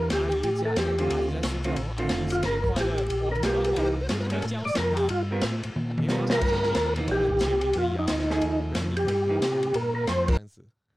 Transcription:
0.10 tonewheel organ D2 G4, snare, hi-hat pedal, ride
0.32 ride
0.43 tonewheel organ A2, ride
0.65 tonewheel organ A4
0.76 tonewheel organ E2 G4, snare, hi-hat pedal, ride
0.98 hollow-body jazz guitar D3 A3 C4 F4, ride
1.10 tonewheel organ D2, ride
1.43 tonewheel organ C2, snare, hi-hat pedal, ride
1.64 hollow-body jazz guitar D3 A3 C4 F4, ride
1.76 tonewheel organ A1, ride
1.98 hollow-body jazz guitar D3 A3 C4 F4, ride
2.09 tonewheel organ F1, snare, hi-hat pedal, ride
2.30 tonewheel organ F4, ride
2.43 tonewheel organ G1 A#4, snare, ride
2.64 kick
2.76 tonewheel organ A1, snare, hi-hat pedal, ride
2.80 tonewheel organ G4
2.98 ride
3.10 tonewheel organ A#1, ride
3.31 tonewheel organ A#4
3.42 tonewheel organ B1 G4, hollow-body jazz guitar G3 B3 F4 A#4, snare, hi-hat pedal, ride
3.64 ride
3.76 tonewheel organ C2, hollow-body jazz guitar E3 A#3 D#4, ride
4.09 tonewheel organ G2, snare, hi-hat pedal, ride
4.30 hollow-body jazz guitar G3 A#3 C#4, ride
4.42 tonewheel organ A2, ride
4.65 tonewheel organ A2 D5
4.75 tonewheel organ F2 A#4, snare, hi-hat pedal, ride
4.96 tonewheel organ G4, ride
5.09 tonewheel organ G2 F4, ride
5.31 hollow-body jazz guitar G3 B3 F4 A#4
5.41 tonewheel organ A2, snare, hi-hat pedal, ride
5.63 tonewheel organ A2, ride
5.76 tonewheel organ A#2, high tom
5.98 high tom
6.08 tonewheel organ B2, hollow-body jazz guitar G3 B3 F4 A#4, snare, hi-hat pedal
6.30 tonewheel organ A#4, snare
6.41 tonewheel organ G2, kick, crash
6.52 snare
6.63 snare
6.75 tonewheel organ D#2, snare, hi-hat pedal, ride
6.96 hollow-body jazz guitar E3 A#3 D#4, ride
7.08 tonewheel organ A#1 G4, ride
7.29 kick
7.41 tonewheel organ C2, snare, hi-hat pedal, ride
7.61 ride
7.73 tonewheel organ F2, ride
7.78 tonewheel organ F4
7.99 tonewheel organ D#4
8.07 tonewheel organ D2, snare, hi-hat pedal, ride
8.19 snare
8.30 hollow-body jazz guitar F3 A3 D#4 G#4, snare
8.41 tonewheel organ D#2, ride
8.75 tonewheel organ F2, snare, hi-hat pedal, ride
8.97 tonewheel organ G4, ride
9.07 tonewheel organ G2, ride
9.29 hollow-body jazz guitar E3 A#3 D#4
9.40 tonewheel organ C3, snare, hi-hat pedal, ride
9.63 ride
9.74 tonewheel organ A#2 A#4, ride
9.95 tonewheel organ A#4
10.07 tonewheel organ F2 C5, snare, hi-hat pedal, ride
10.28 hollow-body jazz guitar F3 A#3 D4, tonewheel organ A#4, kick, crash

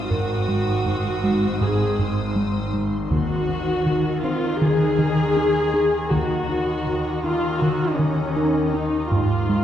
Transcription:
Already playing: viola section F4, violin section D#6 E6
0.10 double bass section G#1, synth drone G#1, cello section G#2, analog synth bass G#2, ambient pad D#4 C5 C6, viola section F#4, music box A#4
0.48 analog synth bass G#3
0.86 analog synth bass G#2
1.24 analog synth bass G#3
1.61 analog synth bass G#2, viola section G#4
1.99 analog synth bass G#2
2.36 analog synth bass G#3
2.73 analog synth bass G#3
3.10 double bass section D#2, synth drone D#2, cello section D#3, analog synth bass D#3, ambient pad D#4 D#5 A#5, viola section F#4
3.49 analog synth bass D#4
3.86 analog synth bass D#3
4.23 music box C4 C5, analog synth bass D#4, viola section F4
4.61 analog synth bass D#3, viola section G#4
4.99 analog synth bass D#3
5.37 analog synth bass D#4
5.74 analog synth bass D#4
6.11 double bass section D#2, synth drone D#2, analog synth bass D#3, cello section D#3, ambient pad D#4 D#5 A#5, viola section F#4
6.49 analog synth bass D#4
6.87 analog synth bass D#3
7.24 analog synth bass D#4, viola section F4
7.62 analog synth bass D#3, viola section F#4
7.98 analog synth bass D#3, viola section C#4
8.36 analog synth bass D#4, music box A#4
8.74 analog synth bass D#4, viola section D#4
9.10 synth drone G#1, double bass section G#1, cello section G#2, analog synth bass G#2, viola section F4, ambient pad C5 G#5, violin section C7
9.49 analog synth bass G#3

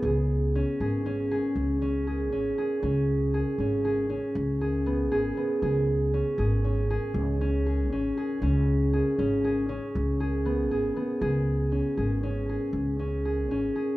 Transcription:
Already playing: harp B3 C#4
0.02 upright bass C#2, harp G#4
0.55 harp C#4
0.80 upright bass G#1, harp G#4
1.06 harp C#4
1.31 harp G#4
1.55 upright bass C#2
1.82 harp C#4
2.07 harp G#4
2.32 upright bass G#1, harp C#4
2.58 harp G#4
2.83 upright bass C#2, harp C#4
3.34 harp G#4
3.58 upright bass G#1, harp C#4
3.85 harp G#4
4.10 harp C#4
4.35 upright bass C#2
4.61 harp G#4
4.86 harp B3
5.11 upright bass G#1, harp G#4
5.37 harp B3
5.62 upright bass C#2, harp G#4
6.14 harp C#4
6.38 upright bass G#1, harp G#4
6.64 harp C#4
6.90 harp G#4
7.14 upright bass C#2
7.41 harp C#4
7.66 harp G#4
7.91 upright bass G#1, harp C#4
8.17 harp G#4
8.42 upright bass C#2, harp C#4
8.93 harp G#4
9.19 upright bass G#1, harp C#4
9.44 harp G#4
9.69 harp C#4
9.95 upright bass C#2
10.20 harp G#4
10.45 harp B3
10.71 upright bass G#1, harp G#4
10.96 harp B3
11.21 upright bass C#2, harp G#4
11.72 harp C#4
11.97 upright bass G#1, harp G#4
12.23 harp C#4
12.49 harp G#4
12.73 upright bass C#2
12.99 harp C#4
13.25 harp G#4
13.50 upright bass G#1, harp C#4
13.76 harp G#4

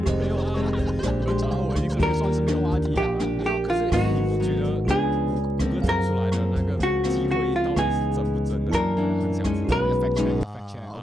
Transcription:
Already playing: nylon-string guitar D#3 G#3 C4, hollow-body jazz guitar A#4
0.03 fingered electric bass F1, nylon-string guitar F2, tine electric piano G4 G#4, kick, cross-stick, closed hi-hat
0.07 tine electric piano C5 D#5
0.30 closed hi-hat
0.55 nylon-string guitar D#3 G#3 C4, closed hi-hat
0.79 kick, closed hi-hat
1.00 fingered electric bass A#1, nylon-string guitar A#2 G#3, tine electric piano G4 C5, kick, cross-stick, closed hi-hat
1.04 nylon-string guitar D4 G4, tine electric piano D5
1.27 nylon-string guitar G#3 D4 G4, tine electric piano C6, closed hi-hat
1.51 fingered electric bass C2, tine electric piano F5, closed hi-hat
1.75 fingered electric bass D2, kick, cross-stick, closed hi-hat
1.97 fingered electric bass D#2, nylon-string guitar D#3 A#3 D4 G4, tine electric piano F4 G4 A#4, kick, closed hi-hat
2.03 hollow-body jazz guitar A#4, tine electric piano D5
2.23 nylon-string guitar A#3 D4 G4, closed hi-hat
2.48 nylon-string guitar A#3 D4 G4, cross-stick, closed hi-hat
2.71 kick, closed hi-hat
2.95 fingered electric bass A#1, nylon-string guitar A#2, hollow-body jazz guitar G4, kick, closed hi-hat
3.19 nylon-string guitar A#3 D4 G4, cross-stick, closed hi-hat
3.44 hollow-body jazz guitar G4, closed hi-hat
3.68 hollow-body jazz guitar F4, closed hi-hat
3.90 fingered electric bass G#1, nylon-string guitar G#2 F#3 B3 D#4, tine electric piano F#4 A#4, hollow-body jazz guitar F#4, kick, cross-stick, closed hi-hat
3.94 tine electric piano B4 D#5
4.15 closed hi-hat
4.39 nylon-string guitar F#3 B3 D#4, closed hi-hat
4.64 closed hi-hat
4.85 fingered electric bass C#2, nylon-string guitar C#3 F3 B3 D4, tine electric piano F4 G#4, kick, cross-stick, closed hi-hat
4.89 hollow-body jazz guitar G#4, tine electric piano B4 D5
5.12 closed hi-hat
5.36 closed hi-hat
5.59 nylon-string guitar F3 A#3 C4, kick, cross-stick, closed hi-hat
5.82 fingered electric bass F#2, nylon-string guitar F#2, tine electric piano G#4 F5, kick, closed hi-hat
5.86 tine electric piano A#4 C5, hollow-body jazz guitar A#4
6.07 closed hi-hat
6.32 nylon-string guitar F3 A#3 C4, cross-stick, closed hi-hat
6.56 kick, closed hi-hat
6.80 fingered electric bass C#2, nylon-string guitar C#3, hollow-body jazz guitar F#4, kick, closed hi-hat
7.04 nylon-string guitar F3 A#3 C4, cross-stick, closed hi-hat
7.28 hollow-body jazz guitar F#4, closed hi-hat
7.52 hollow-body jazz guitar F4, closed hi-hat
7.75 fingered electric bass C#2, nylon-string guitar C#3 E3 B3 D#4, tine electric piano G#4 B4, hollow-body jazz guitar G#4, kick, cross-stick, closed hi-hat
7.79 tine electric piano D#5
8.01 closed hi-hat
8.25 closed hi-hat
8.49 closed hi-hat
8.70 fingered electric bass F#2, nylon-string guitar F#2 E3, tine electric piano E4 A#4 A5, kick, cross-stick, closed hi-hat
8.74 nylon-string guitar A#3 D4, hollow-body jazz guitar A#4, tine electric piano D5
8.97 nylon-string guitar E3 A#3 D4, closed hi-hat
9.20 closed hi-hat
9.44 nylon-string guitar G#3 C#4 D#4, kick, cross-stick, closed hi-hat
9.65 fingered electric bass B1, tine electric piano D#4 F#4, kick, closed hi-hat
9.69 nylon-string guitar B2, tine electric piano G#4 C#5, hollow-body jazz guitar B4
9.93 closed hi-hat
10.16 nylon-string guitar G#3 C#4 D#4, cross-stick, closed hi-hat
10.37 hollow-body jazz guitar A#4

